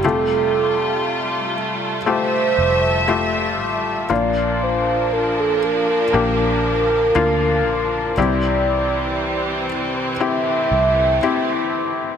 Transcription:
0.00 2.54 F1 medium
0.00 4.07 G3 soft
0.00 4.07 A3 medium
0.00 2.05 F4 medium
0.04 1.53 C3 soft
0.04 1.97 A3 medium
0.04 1.97 F4 medium
0.04 1.97 G4 medium
0.04 1.58 A4 medium
2.06 3.03 A3 medium
2.06 3.04 F4 medium
2.06 3.04 G4 medium
2.06 3.56 C5 loud
2.06 4.08 E5 medium
2.58 3.59 F1 medium
3.08 4.05 A3 medium
3.08 4.05 F4 medium
3.08 4.05 G4 medium
3.59 4.07 A1 medium
4.09 6.10 A#1 medium
4.09 5.59 A#2 medium
4.09 5.59 F3 medium
4.09 8.13 F3 medium
4.09 6.03 A#3 medium
4.09 8.14 A#3 medium
4.09 6.03 D4 medium
4.09 8.14 D4 medium
4.09 6.04 F4 medium
4.09 4.65 D5 loud
4.63 5.14 C5 medium
5.13 5.41 A#4 medium
5.39 5.66 A4 medium
5.64 8.17 A#4 loud
6.13 7.11 A#1 medium
6.13 7.10 A#3 medium
6.13 7.10 D4 medium
6.13 7.11 G4 medium
7.15 7.66 D2 medium
7.15 8.12 A#3 medium
7.15 8.12 D4 medium
7.15 8.12 F4 medium
7.66 8.14 A#1 medium
8.17 10.67 C2 medium
8.17 9.66 C3 medium
8.17 12.17 E3 medium
8.17 10.18 G3 medium
8.17 9.66 G3 medium
8.17 12.17 C4 medium
8.17 10.11 C4 medium
8.17 10.11 E4 medium
8.17 10.11 G4 medium
8.17 9.66 D5 medium
10.20 12.17 A3 medium
10.20 11.17 C4 medium
10.20 11.17 E4 medium
10.20 11.18 G4 medium
10.20 11.70 E5 loud
10.71 11.19 C2 medium
11.23 12.17 C4 medium
11.23 12.17 E4 medium
11.23 12.17 G4 medium

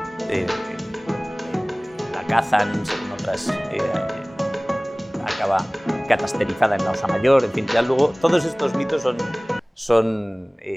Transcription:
0.00 0.26 A1 medium
0.00 3.45 E3 medium
0.00 0.15 A3 medium
0.00 1.07 A3 medium
0.00 1.07 B3 medium
0.00 0.16 A4 medium
0.00 0.31 A4 loud
0.00 0.17 B4 medium
0.00 0.18 E5 medium
0.04 shaker medium
0.18 1.08 A3 medium
0.18 1.09 A4 medium
0.18 1.09 B4 soft
0.18 1.10 E5 medium
0.18 closed hi-hat medium
0.18 shaker medium
0.34 0.46 B1 loud
0.34 shaker medium
0.49 0.91 A4 medium
0.49 cross-stick loud
0.49 clap loud
0.49 shaker medium
0.64 shaker soft
0.79 kick medium
0.79 closed hi-hat medium
0.79 shaker medium
0.94 cross-stick medium
0.94 shaker medium
1.06 1.34 E1 loud
1.06 3.44 E3 medium
1.06 3.47 G#3 medium
1.06 3.47 B3 medium
1.06 3.45 E4 medium
1.06 1.20 G#4 loud
1.06 3.46 G#4 medium
1.06 kick loud
1.06 shaker medium
1.12 3.47 B4 medium
1.24 shaker medium
1.39 cross-stick medium
1.39 closed hi-hat medium
1.39 shaker soft
1.54 1.79 F#1 loud
1.54 1.64 F#4 medium
1.54 kick loud
1.54 shaker medium
1.69 cross-stick loud
1.69 shaker medium
1.84 shaker soft
1.99 2.11 E1 medium
1.99 2.10 G#4 medium
1.99 closed hi-hat medium
1.99 shaker medium
2.14 cross-stick medium
2.14 shaker medium
2.29 2.66 F#1 loud
2.29 2.40 G#4 medium
2.29 kick medium
2.29 shaker medium
2.44 shaker medium
2.59 2.69 B4 medium
2.59 closed hi-hat medium
2.59 shaker medium
2.74 2.86 G#1 medium
2.74 kick medium
2.74 shaker medium
2.89 cross-stick loud
2.89 clap loud
2.89 shaker medium
3.04 shaker soft
3.19 kick medium
3.19 closed hi-hat medium
3.19 shaker medium
3.34 cross-stick medium
3.34 shaker medium
3.46 3.74 C#2 loud
3.46 5.84 C#3 medium
3.46 9.59 E3 medium
3.46 5.87 G#3 medium
3.46 5.85 C#4 medium
3.46 8.25 C#4 medium
3.46 5.86 G#4 medium
3.46 3.60 D#5 medium
3.46 kick loud
3.46 impact medium
3.46 high bongo medium
3.46 shaker medium
3.52 5.87 E5 medium
3.64 shaker medium
3.79 3.89 C#5 medium
3.79 cross-stick medium
3.79 closed hi-hat medium
3.79 shaker medium
3.94 4.19 C#2 medium
3.94 4.15 E5 medium
3.94 kick loud
3.94 shaker medium
4.09 cross-stick loud
4.09 shaker medium
4.24 shaker soft
4.39 4.51 B1 loud
4.39 4.60 C#5 medium
4.39 closed hi-hat medium
4.39 shaker medium
4.54 cross-stick loud
4.54 shaker medium
4.69 5.06 C#2 loud
4.69 5.11 C#5 loud
4.69 high bongo medium
4.69 shaker medium
4.84 shaker medium
4.99 kick medium
4.99 closed hi-hat medium
4.99 high bongo medium
4.99 shaker soft
5.14 5.26 D#2 medium
5.14 shaker medium
5.29 cross-stick loud
5.29 clap loud
5.29 shaker medium
5.44 shaker medium
5.59 kick medium
5.59 closed hi-hat medium
5.59 low bongo medium
5.59 shaker medium
5.74 cross-stick medium
5.74 shaker medium
5.86 6.14 C#2 loud
5.86 8.24 C#3 medium
5.86 8.27 F#3 medium
5.86 8.25 C#4 medium
5.86 5.99 G#4 loud
5.86 8.26 G#4 medium
5.86 kick loud
5.86 high bongo medium
5.86 shaker medium
5.92 8.27 E5 medium
6.04 shaker medium
6.19 6.30 G#4 medium
6.19 cross-stick medium
6.19 closed hi-hat medium
6.19 shaker medium
6.34 6.59 C#2 loud
6.34 6.55 B4 medium
6.34 shaker medium
6.49 cross-stick loud
6.49 shaker medium
6.64 shaker soft
6.79 6.91 B1 medium
6.79 7.00 C#5 medium
6.79 closed hi-hat medium
6.79 shaker medium
6.94 cross-stick medium
6.94 shaker medium
7.09 7.46 C#2 loud
7.09 7.51 C#5 loud
7.09 kick loud
7.09 high bongo medium
7.09 shaker medium
7.25 shaker medium
7.39 closed hi-hat medium
7.39 high bongo medium
7.39 shaker medium
7.54 7.66 D#2 loud
7.54 shaker medium
7.69 8.11 B4 medium
7.69 cross-stick loud
7.69 clap loud
7.69 shaker medium
7.84 shaker medium
7.99 kick medium
7.99 closed hi-hat medium
7.99 low bongo medium
7.99 shaker medium
8.14 shaker medium
8.26 8.54 A1 loud
8.26 9.59 A3 medium
8.26 9.59 B3 medium
8.26 9.59 A4 medium
8.26 8.40 B4 loud
8.26 kick loud
8.26 high bongo medium
8.26 shaker medium
8.30 9.59 B4 medium
8.30 9.59 E5 medium
8.44 shaker medium
8.59 8.70 A4 medium
8.59 cross-stick medium
8.59 closed hi-hat medium
8.59 shaker soft
8.74 8.99 A1 loud
8.74 8.95 C#5 medium
8.74 kick loud
8.74 shaker medium
8.89 cross-stick loud
8.89 shaker medium
9.04 shaker medium
9.19 9.31 G#1 medium
9.19 9.40 B4 medium
9.19 closed hi-hat medium
9.19 shaker medium
9.34 cross-stick loud
9.34 shaker medium
9.49 9.59 A1 loud
9.49 9.59 B4 loud
9.49 high bongo medium
9.49 shaker medium

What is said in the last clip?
eh, eh, la cazan, según otras eh, acaba catasterizada en la osa mayor, en fin, ya luego todos estos mitos son, son